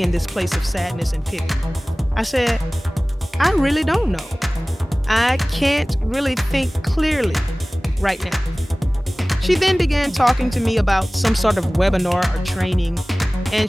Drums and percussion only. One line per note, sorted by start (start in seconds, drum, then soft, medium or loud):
0.04 finger snap medium
0.04 kick loud
0.04 closed hi-hat medium
0.16 closed hi-hat soft
0.28 finger snap medium
0.28 open hi-hat loud
0.41 clap soft
0.41 closed hi-hat soft
0.53 kick loud
0.53 clap loud
0.53 closed hi-hat medium
0.65 closed hi-hat soft
0.77 open hi-hat loud
0.90 closed hi-hat soft
1.01 kick loud
1.01 closed hi-hat medium
1.14 closed hi-hat soft
1.26 open hi-hat loud
1.38 finger snap medium
1.38 closed hi-hat soft
1.50 kick loud
1.50 clap loud
1.50 closed hi-hat medium
1.63 closed hi-hat soft
1.75 open hi-hat loud
1.87 closed hi-hat soft
1.99 kick loud
1.99 closed hi-hat medium
2.24 open hi-hat loud
2.36 closed hi-hat medium
2.48 kick loud
2.48 clap loud
2.48 closed hi-hat medium
2.60 closed hi-hat soft
2.72 open hi-hat loud
2.85 closed hi-hat medium
2.97 kick loud
2.97 closed hi-hat medium
3.09 closed hi-hat soft
3.21 open hi-hat loud
3.34 finger snap medium
3.34 closed hi-hat medium
3.45 kick loud
3.45 clap loud
3.45 closed hi-hat medium
3.58 closed hi-hat soft
3.70 open hi-hat loud
3.82 closed hi-hat medium
3.94 finger snap medium
3.94 kick loud
3.94 closed hi-hat medium
4.19 finger snap medium
4.19 open hi-hat loud
4.31 closed hi-hat medium
4.43 kick loud
4.43 clap loud
4.43 closed hi-hat medium
4.55 closed hi-hat soft
4.67 open hi-hat loud
4.80 closed hi-hat medium
4.92 kick loud
4.92 closed hi-hat medium
5.04 closed hi-hat soft
5.16 open hi-hat loud
5.29 finger snap medium
5.29 closed hi-hat medium
5.40 kick loud
5.40 clap loud
5.40 closed hi-hat medium
5.53 closed hi-hat soft
5.65 open hi-hat loud
5.77 closed hi-hat medium
5.89 kick loud
5.89 closed hi-hat medium
6.14 open hi-hat loud
6.26 closed hi-hat medium
6.38 kick loud
6.38 clap loud
6.38 closed hi-hat medium
6.51 closed hi-hat soft
6.63 open hi-hat loud
6.75 closed hi-hat medium
6.87 kick loud
6.87 closed hi-hat medium
6.99 closed hi-hat soft
7.11 open hi-hat loud
7.24 finger snap medium
7.24 closed hi-hat medium
7.36 kick loud
7.36 clap loud
7.36 closed hi-hat medium
7.48 closed hi-hat soft
7.60 open hi-hat loud
7.73 closed hi-hat medium
7.84 finger snap medium
7.84 kick loud
7.84 closed hi-hat medium
7.97 open hi-hat medium
8.09 finger snap medium
8.09 open hi-hat loud
8.21 clap soft
8.21 closed hi-hat medium
8.33 kick loud
8.33 clap loud
8.33 closed hi-hat medium
8.46 closed hi-hat soft
8.58 open hi-hat loud
8.70 closed hi-hat medium
8.82 kick loud
8.82 closed hi-hat medium
8.94 closed hi-hat soft
9.06 open hi-hat loud
9.19 snare medium
9.19 closed hi-hat medium
9.31 kick loud
9.31 clap loud
9.31 closed hi-hat medium
9.43 closed hi-hat soft
9.55 snare medium
9.55 open hi-hat loud
9.68 snare medium
9.68 closed hi-hat medium
9.79 kick loud
9.79 closed hi-hat medium
9.92 closed hi-hat soft
10.04 mid tom medium
10.04 open hi-hat loud
10.16 finger snap medium
10.16 closed hi-hat medium
10.28 kick loud
10.28 clap loud
10.28 closed hi-hat medium
10.41 closed hi-hat soft
10.41 mid tom medium
10.53 open hi-hat loud
10.65 closed hi-hat medium
10.77 kick loud
10.77 closed hi-hat medium
10.90 closed hi-hat soft
11.02 open hi-hat loud
11.14 closed hi-hat medium
11.26 kick loud
11.26 clap loud
11.26 closed hi-hat medium
11.38 closed hi-hat soft
11.50 open hi-hat loud
11.63 closed hi-hat medium
11.63 mid tom medium
11.75 kick loud
11.75 closed hi-hat medium
11.87 closed hi-hat soft
11.87 mid tom loud
11.99 open hi-hat loud
12.12 finger snap medium
12.12 closed hi-hat medium
12.23 kick loud
12.23 clap loud
12.23 closed hi-hat medium
12.23 mid tom medium
12.36 closed hi-hat soft
12.48 finger snap medium
12.48 open hi-hat loud
12.60 closed hi-hat medium
12.72 kick loud
12.72 closed hi-hat medium
12.85 closed hi-hat soft
12.97 open hi-hat loud
13.09 snare medium
13.09 closed hi-hat medium
13.21 kick loud
13.21 clap loud
13.21 closed hi-hat medium
13.34 closed hi-hat soft
13.46 snare medium
13.46 open hi-hat loud
13.58 snare medium
13.58 closed hi-hat medium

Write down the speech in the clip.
in this place of sadness and pity. I said, I really don't know. I can't really think clearly right now. She then began talking to me about some sort of webinar or training, and